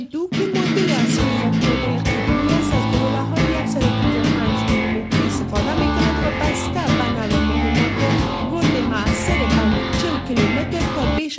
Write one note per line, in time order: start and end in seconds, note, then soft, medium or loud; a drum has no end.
0.32 snare medium
0.53 snare medium
0.64 snare medium
0.75 snare medium
0.86 snare medium
0.97 snare medium
1.08 snare medium
1.16 1.39 A1 medium
1.16 1.39 A2 medium
1.16 1.39 E3 loud
1.16 1.40 A3 loud
1.16 1.52 E4 loud
1.16 1.53 A4 loud
1.16 1.53 C5 loud
1.16 kick loud
1.16 closed hi-hat medium
1.40 1.61 A1 medium
1.40 1.58 A2 medium
1.40 1.58 E3 medium
1.51 snare soft
1.60 1.83 C2 medium
1.60 1.84 C3 medium
1.60 1.84 G3 medium
1.60 1.84 C4 loud
1.60 1.96 E4 medium
1.60 1.97 A4 medium
1.60 1.97 C5 medium
1.60 snare loud
1.60 closed hi-hat medium
1.83 2.04 A1 medium
1.83 2.02 A2 medium
1.83 2.02 E3 medium
2.04 2.26 A1 medium
2.04 2.27 A2 medium
2.04 2.27 E3 medium
2.04 2.28 A3 medium
2.04 2.22 E4 medium
2.04 2.23 A4 medium
2.04 2.23 C5 medium
2.04 kick loud
2.04 closed hi-hat medium
2.27 2.68 G1 medium
2.27 2.71 G2 medium
2.27 2.70 D3 medium
2.27 2.71 G3 medium
2.27 2.63 D4 medium
2.27 2.63 G4 medium
2.27 2.63 D5 medium
2.27 kick medium
2.49 snare loud
2.49 closed hi-hat medium
2.70 2.92 A1 medium
2.70 2.92 A2 medium
2.70 2.93 E3 medium
2.70 2.93 A3 loud
2.70 3.23 E4 medium
2.70 3.24 A4 medium
2.70 3.24 C5 medium
2.70 kick loud
2.93 3.13 A1 medium
2.93 3.15 A2 medium
2.93 3.15 E3 loud
2.93 3.15 A3 loud
2.93 kick loud
2.93 closed hi-hat medium
3.14 3.35 A1 medium
3.14 3.33 A2 medium
3.14 3.33 E3 medium
3.36 3.57 C2 medium
3.36 3.59 C3 medium
3.36 3.59 G3 loud
3.36 3.59 C4 medium
3.36 3.72 E4 medium
3.36 3.73 A4 medium
3.36 3.73 C5 medium
3.36 snare loud
3.36 closed hi-hat medium
3.58 3.79 A1 medium
3.58 3.77 A2 medium
3.58 3.77 E3 medium
3.80 4.01 A1 medium
3.80 4.02 A2 medium
3.80 4.03 E3 medium
3.80 4.03 A3 medium
3.80 3.98 E4 medium
3.80 3.99 A4 medium
3.80 3.99 C5 medium
3.80 kick loud
3.80 closed hi-hat medium
4.01 4.43 G1 medium
4.01 4.46 G2 medium
4.01 4.45 D3 medium
4.01 4.46 G3 loud
4.01 4.37 D4 medium
4.01 4.38 G4 medium
4.01 4.38 D5 medium
4.01 kick loud
4.24 snare loud
4.24 closed hi-hat medium
4.45 4.67 A1 medium
4.45 4.67 A2 medium
4.45 4.68 E3 medium
4.45 4.68 A3 medium
4.45 4.64 E4 medium
4.45 4.64 A4 medium
4.45 4.65 C5 medium
4.45 kick medium
4.68 4.89 F1 medium
4.68 4.89 F2 loud
4.68 4.89 C3 loud
4.68 4.90 F3 loud
4.68 5.03 C4 loud
4.68 5.04 F4 medium
4.68 5.04 C5 loud
4.68 kick loud
4.68 closed hi-hat medium
4.90 5.11 F1 medium
4.90 5.08 F2 medium
4.90 5.08 C3 medium
5.11 5.32 G1 medium
5.11 5.33 G2 medium
5.11 5.34 D3 medium
5.11 5.34 G3 loud
5.11 5.47 C4 medium
5.11 5.47 F4 medium
5.11 5.48 C5 medium
5.11 snare loud
5.11 closed hi-hat medium
5.34 5.54 F1 medium
5.34 5.52 F2 medium
5.34 5.52 C3 medium
5.55 5.76 F1 medium
5.55 5.77 F2 medium
5.55 5.77 C3 medium
5.55 5.78 F3 loud
5.55 5.73 C4 medium
5.55 5.73 F4 medium
5.55 5.74 C5 medium
5.55 kick loud
5.55 closed hi-hat medium
5.77 6.19 D2 medium
5.77 6.21 D3 medium
5.77 6.22 A3 loud
5.77 6.12 D4 medium
5.77 6.22 D4 loud
5.77 6.13 A4 medium
5.77 6.13 D5 medium
5.77 kick loud
5.99 snare loud
5.99 closed hi-hat medium
6.21 6.42 F1 medium
6.21 6.43 F2 medium
6.21 6.43 C3 loud
6.21 6.44 F3 loud
6.21 6.74 C4 medium
6.21 6.74 F4 medium
6.21 6.74 C5 medium
6.21 kick loud
6.43 6.64 F1 medium
6.43 6.65 F2 loud
6.43 6.65 C3 loud
6.43 6.66 F3 loud
6.43 kick loud
6.43 closed hi-hat medium
6.66 6.86 F1 medium
6.66 6.83 F2 medium
6.66 6.83 C3 medium
6.77 snare soft
6.87 7.08 G1 medium
6.87 7.09 G2 medium
6.87 7.09 D3 medium
6.87 7.09 G3 loud
6.87 7.22 C4 medium
6.87 7.22 F4 medium
6.87 7.22 D5 medium
6.87 snare loud
6.87 closed hi-hat medium
7.09 7.29 F1 medium
7.09 7.27 F2 medium
7.09 7.27 C3 medium
7.20 snare soft
7.30 7.72 D2 medium
7.30 7.74 D3 medium
7.30 7.74 A3 medium
7.30 7.48 D4 medium
7.30 7.75 D4 medium
7.30 7.48 A4 medium
7.30 7.49 D5 medium
7.30 kick loud
7.30 closed hi-hat medium
7.53 7.70 D4 medium
7.53 7.71 A4 medium
7.53 7.71 F5 medium
7.53 7.73 A5 medium
7.74 7.95 G1 medium
7.74 7.96 G2 medium
7.74 7.96 D3 medium
7.74 7.96 G3 loud
7.74 8.10 C4 medium
7.74 8.10 F4 medium
7.74 8.10 C5 medium
7.74 snare loud
7.74 closed hi-hat medium
7.96 8.17 A1 medium
7.96 8.17 A2 medium
7.96 8.18 E3 medium
7.96 8.18 A3 medium
7.96 8.17 E5 medium
7.96 snare medium
8.08 snare medium
8.18 8.39 F1 medium
8.18 8.39 F2 medium
8.18 8.40 C3 medium
8.18 8.40 F3 loud
8.18 8.53 C4 loud
8.18 8.54 F4 medium
8.18 8.54 A4 loud
8.18 kick loud
8.18 closed hi-hat medium
8.39 8.60 F1 medium
8.39 8.58 F2 medium
8.39 8.58 C3 medium
8.61 8.82 G1 medium
8.61 8.83 G2 medium
8.61 8.84 D3 medium
8.61 8.84 G3 medium
8.61 8.97 C4 medium
8.61 8.97 F4 medium
8.61 8.97 A4 medium
8.61 snare loud
8.61 closed hi-hat medium
8.84 9.04 F1 medium
8.84 9.02 F2 medium
8.84 9.02 C3 medium
8.95 snare soft
9.05 9.26 F1 medium
9.05 9.27 F2 medium
9.05 9.27 C3 medium
9.05 9.27 F3 medium
9.05 9.23 C4 medium
9.05 9.23 F4 medium
9.05 9.23 C5 medium
9.05 kick loud
9.05 closed hi-hat medium
9.26 9.68 D2 medium
9.26 9.71 D3 medium
9.26 9.71 A3 loud
9.26 9.62 D4 medium
9.26 9.71 D4 medium
9.26 9.62 A4 medium
9.26 9.63 D5 medium
9.26 kick medium
9.50 snare loud
9.50 closed hi-hat medium
9.71 9.92 F1 medium
9.71 9.92 F2 medium
9.71 9.93 C3 medium
9.71 9.93 F3 medium
9.71 10.23 C4 medium
9.71 10.24 F4 medium
9.71 10.24 C5 medium
9.71 kick loud
9.93 10.13 F1 medium
9.93 10.14 F2 loud
9.93 10.15 C3 loud
9.93 10.15 F3 loud
9.93 kick loud
9.93 closed hi-hat medium
10.14 10.35 F1 medium
10.14 10.33 F2 medium
10.14 10.33 C3 medium
10.36 10.57 G1 medium
10.36 10.58 G2 medium
10.36 10.58 D3 medium
10.36 10.59 G3 loud
10.36 10.72 C4 medium
10.36 10.72 F4 medium
10.36 10.72 C5 medium
10.36 snare loud
10.36 closed hi-hat medium
10.58 10.79 F1 medium
10.58 10.76 F2 medium
10.58 10.77 C3 medium
10.70 snare soft
10.80 11.01 F1 loud
10.80 11.02 F2 medium
10.80 11.02 C3 medium
10.80 11.02 F3 loud
10.80 10.98 C4 medium
10.80 10.99 F4 medium
10.80 10.99 C5 medium
10.80 kick loud
10.80 closed hi-hat medium
11.02 11.19 D2 medium
11.02 11.19 D3 medium
11.02 11.19 A3 loud
11.02 11.19 D4 medium
11.02 11.19 A4 medium
11.02 11.19 D5 loud
11.02 kick medium